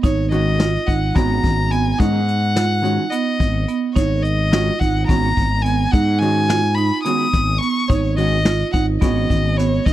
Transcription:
0.03 G#1 D#4 C#5, kick, closed hi-hat
0.31 D#3 G#3 C#4 F#4 D#5, closed hi-hat
0.60 F4, snare, closed hi-hat
0.86 G#1 D#4 F#5, kick, closed hi-hat
1.15 G#1 D#3 G#3 B3 C#4 F#4 A#5, kick, closed hi-hat
1.44 G#1, kick, closed hi-hat
1.71 B3 G#5, closed hi-hat
1.99 G#2 D#3 G#3 C#4 D#4 F#5, kick, closed hi-hat
2.28 closed hi-hat
2.55 F4, snare, closed hi-hat
2.82 D#3 G#3 C#4 D#4 F#4, closed hi-hat
3.10 B3 D#5, closed hi-hat
3.40 G#1, kick, closed hi-hat
3.68 B3, closed hi-hat
3.93 G#1 D#4 C#5, kick, closed hi-hat
4.22 D#5, closed hi-hat
4.51 D#3 G#3 C#4 F4 F#4, snare, closed hi-hat
4.79 G#1 D#4 F#5, kick, closed hi-hat
5.06 G#1 D#3 G#3 B3 C#4 F#4 A#5, kick, closed hi-hat
5.37 G#1, kick, closed hi-hat
5.62 B3 G#5, closed hi-hat
5.91 G#2 D#4 F#5, kick, closed hi-hat
6.19 D#3 G#3 C#4 F#4 G#5, closed hi-hat
6.49 F4, snare, closed hi-hat
6.75 D#4 B5, closed hi-hat
7.03 D#3 G#3 B3 C#4 F#4 D#6, closed hi-hat
7.34 G#1, kick, snare, closed hi-hat
7.58 B3 C#6, closed hi-hat
7.88 G#1 D#4 C#5, kick, closed hi-hat
8.16 D#3 G#3 C#4 F#4 D#5, closed hi-hat
8.45 F4, snare, closed hi-hat
8.72 G#1 D#4 F#5, kick, closed hi-hat
9.01 G#1 D#3 G#3 B3 C#4 F#4 D#5, kick, closed hi-hat
9.30 G#1, kick, closed hi-hat
9.57 B3 C#5, snare, closed hi-hat
9.85 G#1 D#4 D#5, kick, closed hi-hat

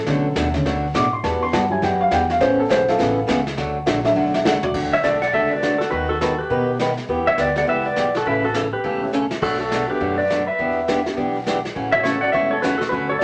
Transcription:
Already playing: A4
0.06 B1 B2 D3 F#3 A3 C#4 D4 F#4, brush sweep, kick, snare
0.36 D#2 B2 F#3 A3 D4 F#4, kick, snare, hi-hat pedal
0.54 D3 A3 C#4, snare
0.65 D2 B2 F#3 A3 D4 F#4, brush sweep, kick, snare
0.94 A2 B2 F#3 A3 D4 F#4 D6, kick, snare, hi-hat pedal
1.13 C6
1.24 E2 E3 G3 B3 F#4 A5, brush sweep, kick, snare
1.43 C6
1.53 G2 E3 G3 B3 F#4 A5, kick, snare, hi-hat pedal
1.70 F#3 G3 E4 G#5
1.82 F#2 E3 G3 B3 F#4 G5, brush sweep, kick, snare
2.01 F5
2.11 E2 E3 G3 B3 F#4 G5, kick, snare, hi-hat pedal
2.30 F5, snare
2.39 A1 C#3 E3 A3 B3 C#4 C5, brush sweep, kick, snare
2.59 A4
2.68 B1 C#3 E3 B3 C#4 C5, kick, snare, hi-hat pedal
2.88 F4 A4, snare
2.98 A1 C#3 E3 B3 C#4, brush sweep, kick, snare
3.27 C#2 C#3 E3 B3 C#4, kick, snare, hi-hat pedal
3.47 snare
3.57 D2 D3 F#3 A3 D4 F#4, brush sweep, kick, snare
3.86 A#1 D3 F#3 A3 D4 F#4, kick, snare, hi-hat pedal
4.04 F#3 A3 D4 E5, snare
4.15 B1 D3 F#3 A3 D4 F#4 F#5
4.34 E5, snare
4.45 C#2 D3 F#3 A3 D4 F#4 F#5, snare, hi-hat pedal
4.63 F#4 D5, floor tom
4.74 D2 D3 F#3 A3 D4 F#4, brush sweep, kick, crash
4.93 C#5 E5
5.03 B1 D3 F#3 A3 D4 F#4 A4 D5, snare, hi-hat pedal
5.22 D5 F#5, snare
5.33 C#2 D3 F#3 A3 D4 F#4 A4 E5, brush sweep, kick
5.50 A3 D4 F#4 A4 B4 D5
5.62 D2 D3 F#3 A3 D4 F#4, snare, hi-hat pedal
5.78 F#4 A4, snare
5.91 D#2 D#3 F#3 B3 D#4 F#4 B4, brush sweep, kick
6.09 F#4 A4
6.21 D#3 F#3 B3 D#4 F#4 A4 B4, snare, hi-hat pedal
6.39 G4 B4
6.50 B2 D#3 F#3 B3 D#4 B4, brush sweep, kick
6.79 D#3 F#3 B3 D#4 B4, snare, hi-hat pedal
6.97 snare
7.08 E2 E3 B3 E4 G4 B4, brush sweep, kick
7.27 C#5 E5
7.38 D2 E3 B3 E4 G4 B4 D5, snare, hi-hat pedal
7.55 B3 E4 G4 A4 D5 F#5, snare
7.67 C#2 E3 B3 E4 G4 B4 E5, brush sweep, kick
7.86 B4 D5
7.96 B1 E3 B3 E4 G4, snare, hi-hat pedal
8.15 F#4 A4, snare
8.25 A1 C#3 E3 A3 C#4 E4 A4 B4, brush sweep, kick
8.44 F#4 A4
8.54 C#3 E3 A3 C#4 E4 A4, snare, hi-hat pedal
8.73 G4 B4
8.84 E1 C#3 E3 A3 C#4 A4, brush sweep, kick
9.02 A3 C#4 E4 A4
9.13 C#3 E3 A3 C#4 A4, hi-hat pedal
9.31 snare
9.41 B1 B2 F#3 A3 D4 F#4 A4, brush sweep, kick, crash
9.61 F#4 A4
9.71 B2 F#3 A3 D4 F#4, snare, hi-hat pedal
9.88 B3 D4 F#4 G4 A4 B4
10.01 F#2 B2 F#3 A3 D4 F#4, brush sweep, kick
10.18 B4 D5
10.30 B2 F#3 A3 D4 F#4, snare, hi-hat pedal
10.47 B4 E5
10.59 E2 E3 B3 D4 G4, brush sweep, kick
10.88 E3 B3 D4 G4, snare, hi-hat pedal
11.06 B3 D4 E4 G4, snare
11.17 B1 E3 B3 D4 G4, brush sweep, kick
11.46 E3 B3 D4 G4, snare, hi-hat pedal
11.65 snare
11.75 A1 C#3 E3 A3 C#4 F#4, brush sweep, kick
11.92 A3 C#4 E4 F#4 C#5 E5
12.03 C#3 E3 A3 C#4 F#4 A4 C#5, snare, hi-hat pedal
12.21 A3 C#4 E4 F#4 D5 F#5
12.32 E1 C#3 E3 A3 C#4 F#4 C#5 E5, brush sweep, kick
12.51 A4 C#5
12.62 C#3 E3 A3 C#4 F#4 B4, snare, hi-hat pedal
12.78 F#4 A4, snare
12.89 D2 D3 F#3 A3 C#4 F#4 B4, brush sweep, kick
13.09 A4 C#5
13.19 D5

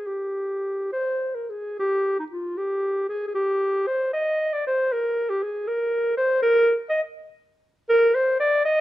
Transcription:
0.07 G4
0.92 C5
1.35 A#4
1.50 G#4
1.79 G4
2.19 D#4
2.32 F4
2.57 G4
3.09 G#4
3.28 G#4
3.35 G4
3.87 C5
4.14 D#5
4.53 D5
4.67 C5
4.92 A#4
5.29 G4
5.43 G#4
5.67 A#4
6.17 C5
6.42 A#4
6.90 D#5
7.89 A#4
8.15 C5
8.40 D5
8.65 D#5

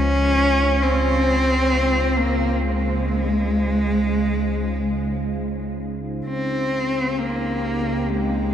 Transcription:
Already playing: C#2 C#3 C#4 D#4 F4 C5 F5
0.82 C4
2.17 A#3
2.62 G#3
6.26 C#2 C4
6.63 C4
6.74 G4
6.88 D#4
6.93 G5
7.19 A#3
8.10 G#3

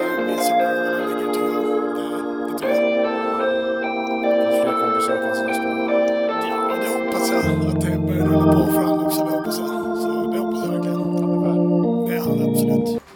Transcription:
Already playing: C4 D#4 F4 A4 C5
0.17 A#3 D4 F4 G#4 C5
0.39 F5
0.59 C5
0.99 G#4
2.61 A#3 C4 E4 G4 D5
3.04 A4
3.41 C5
3.84 G5
4.24 D5
4.67 A4
5.09 C5
5.49 G5
5.89 D5
6.29 A4
6.70 C5
7.09 C5
7.42 F2 D#3 A3
8.20 D#4 F#4
8.25 G4
8.67 D#4 G4
9.05 D#4 G4
9.44 A3 F4
9.83 A3 F4
10.24 A3 F4
10.64 F3 D4
11.05 F3 D4
11.44 F3 D4
11.84 A#3
12.25 A#2 D3 G#3

